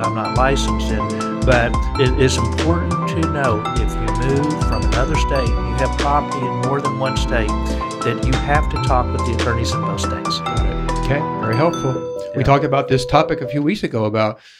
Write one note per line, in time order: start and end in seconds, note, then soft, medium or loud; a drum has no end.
0.03 1.10 A2 medium
0.03 1.72 A3 medium
0.03 1.72 A4 medium
0.03 3.41 C5 medium
0.03 1.72 E5 medium
0.03 0.24 C6 loud
0.03 closed hi-hat medium
0.24 1.31 C3 medium
0.24 0.85 A5 medium
0.24 0.65 E6 medium
0.36 0.69 A1 loud
0.36 kick loud
0.36 closed hi-hat medium
0.46 1.30 E3 medium
0.68 0.98 B1 loud
0.68 0.98 C6 medium
0.68 closed hi-hat medium
0.89 1.74 C4 medium
0.89 closed hi-hat medium
1.00 1.20 C6 medium
1.10 1.74 A3 medium
1.10 closed hi-hat medium
1.20 1.70 E6 medium
1.20 closed hi-hat medium
1.31 1.74 E3 medium
1.42 1.52 A2 loud
1.42 kick medium
1.42 closed hi-hat medium
1.52 1.73 A1 loud
1.52 1.72 C3 medium
1.52 1.73 G5 medium
1.52 kick loud
1.52 cross-stick medium
1.52 snare loud
1.52 clap medium
1.74 1.97 C2 loud
1.74 2.80 C3 medium
1.74 3.43 C3 medium
1.74 3.42 G3 medium
1.74 5.11 E4 medium
1.74 1.94 C6 loud
1.74 kick loud
1.74 closed hi-hat medium
1.95 2.05 C3 loud
1.95 3.02 E3 medium
1.95 2.55 A5 medium
1.95 2.35 E6 medium
2.06 2.93 E2 loud
2.06 kick loud
2.06 closed hi-hat medium
2.16 3.00 G3 medium
2.38 2.68 C6 medium
2.38 closed hi-hat medium
2.45 closed hi-hat medium
2.52 closed hi-hat soft
2.59 3.44 C5 medium
2.59 snare loud
2.59 clap medium
2.59 closed hi-hat medium
2.70 2.90 C6 medium
2.81 3.44 C4 medium
2.91 3.14 E3 loud
2.91 3.01 D6 medium
2.91 closed hi-hat medium
3.02 3.44 G3 medium
3.02 3.22 C6 medium
3.12 3.33 E2 loud
3.23 3.44 E3 medium
3.23 3.43 E6 medium
3.23 cross-stick medium
3.23 closed hi-hat medium
3.44 4.51 E2 medium
3.44 5.13 E3 medium
3.44 5.13 G4 medium
3.44 6.81 B4 medium
3.44 3.64 D6 loud
3.44 closed hi-hat medium
3.65 4.72 B2 medium
3.65 4.25 G5 medium
3.65 4.05 E6 medium
3.76 4.27 E1 loud
3.76 kick loud
3.76 closed hi-hat medium
3.86 4.70 E3 medium
4.07 4.38 B5 medium
4.07 cross-stick loud
4.07 closed hi-hat medium
4.15 closed hi-hat medium
4.22 closed hi-hat medium
4.29 5.14 B3 medium
4.29 closed hi-hat medium
4.36 4.60 B5 medium
4.36 closed hi-hat medium
4.43 closed hi-hat medium
4.50 5.15 G3 medium
4.50 closed hi-hat medium
4.61 4.82 E2 loud
4.61 5.12 E6 medium
4.61 kick medium
4.61 closed hi-hat medium
4.72 5.14 E3 loud
4.72 4.92 B5 medium
4.82 4.93 G1 loud
4.82 kick medium
4.82 closed hi-hat medium
4.93 5.14 E1 loud
4.93 5.13 B2 medium
4.93 5.13 E6 medium
4.93 kick loud
4.93 snare loud
4.93 clap medium
5.14 5.45 B1 loud
5.14 6.21 B2 medium
5.14 6.83 B3 medium
5.14 6.83 D5 medium
5.14 6.83 F#5 medium
5.14 5.34 B5 loud
5.14 kick loud
5.14 closed hi-hat medium
5.35 6.42 D3 medium
5.35 5.96 B5 medium
5.35 5.75 D6 medium
5.46 6.18 B1 loud
5.46 kick loud
5.46 closed hi-hat medium
5.57 6.40 F#3 medium
5.78 6.08 B5 medium
5.78 closed hi-hat medium
5.85 closed hi-hat medium
5.93 closed hi-hat soft
6.00 6.85 D4 medium
6.00 snare loud
6.00 clap medium
6.00 closed hi-hat medium
6.10 6.30 B5 medium
6.20 6.84 B3 medium
6.31 6.41 C6 medium
6.31 closed hi-hat medium
6.42 6.84 F#3 medium
6.42 6.62 B5 medium
6.63 6.85 D3 medium
6.63 6.84 D6 medium
6.63 cross-stick medium
6.63 closed hi-hat medium
6.84 7.91 A2 medium
6.84 8.53 A3 medium
6.84 8.53 A4 medium
6.84 8.53 C5 medium
6.84 8.53 E5 medium
6.84 7.05 C6 loud
6.84 closed hi-hat medium
7.05 8.12 C3 medium
7.05 7.66 A5 medium
7.05 7.46 E6 medium
7.17 7.50 A1 loud
7.17 kick loud
7.17 closed hi-hat medium
7.27 8.11 E3 medium
7.48 7.79 B1 loud
7.48 7.79 C6 medium
7.48 closed hi-hat medium
7.69 8.55 C4 medium
7.69 closed hi-hat medium
7.81 8.01 C6 medium
7.91 8.55 A3 medium
7.91 closed hi-hat medium
8.01 8.51 E6 medium
8.01 closed hi-hat medium
8.12 8.55 E3 loud
8.23 8.33 A2 loud
8.23 kick medium
8.23 closed hi-hat medium
8.33 8.54 A1 loud
8.33 8.53 C3 medium
8.33 8.54 G5 medium
8.33 kick loud
8.33 cross-stick medium
8.33 snare loud
8.33 clap medium
8.55 8.78 C2 loud
8.55 9.61 C3 loud
8.55 10.23 C3 medium
8.55 10.23 G3 medium
8.55 11.92 E4 medium
8.55 10.23 C5 medium
8.55 8.75 C6 loud
8.55 kick loud
8.55 closed hi-hat medium
8.76 8.86 C3 loud
8.76 9.83 E3 medium
8.76 9.36 A5 medium
8.76 9.16 E6 medium
8.87 9.73 E2 loud
8.87 kick loud
8.87 closed hi-hat medium
8.97 9.81 G3 medium
9.19 9.49 C6 medium
9.19 closed hi-hat medium
9.26 closed hi-hat medium
9.33 closed hi-hat soft
9.40 10.25 C5 medium
9.40 snare loud
9.40 clap medium
9.40 closed hi-hat medium
9.51 9.71 C6 medium
9.62 10.25 C4 medium
9.72 9.95 E3 loud
9.72 9.82 D6 medium
9.72 closed hi-hat medium
9.82 10.25 G3 medium
9.82 10.03 C6 medium
9.93 10.13 E2 loud
10.03 10.25 E3 medium
10.03 10.24 E6 medium
10.03 cross-stick medium
10.03 closed hi-hat medium
10.25 11.32 E2 medium
10.25 11.94 E3 medium
10.25 11.94 G4 medium
10.25 11.94 B4 medium
10.25 10.45 D6 loud
10.25 closed hi-hat medium
10.46 11.53 B2 medium
10.46 11.06 G5 medium
10.46 10.86 E6 medium
10.57 11.08 E1 loud
10.57 kick loud
10.57 closed hi-hat medium
10.67 11.51 E3 medium
10.88 11.18 B5 medium
10.88 cross-stick loud
10.88 closed hi-hat medium
10.96 closed hi-hat medium
11.03 closed hi-hat medium
11.10 11.95 B3 medium
11.21 11.41 B5 medium
11.32 11.95 G3 medium
11.43 11.92 E6 medium
11.53 11.95 E3 loud
11.53 11.73 B5 medium
11.73 11.95 B2 medium
11.73 11.94 E6 loud
11.95 12.15 B4 loud
12.16 12.56 D5 medium
12.59 12.89 B4 medium
12.91 13.11 B4 medium
13.12 13.22 C5 medium
13.23 13.43 B4 medium
13.44 13.59 D5 medium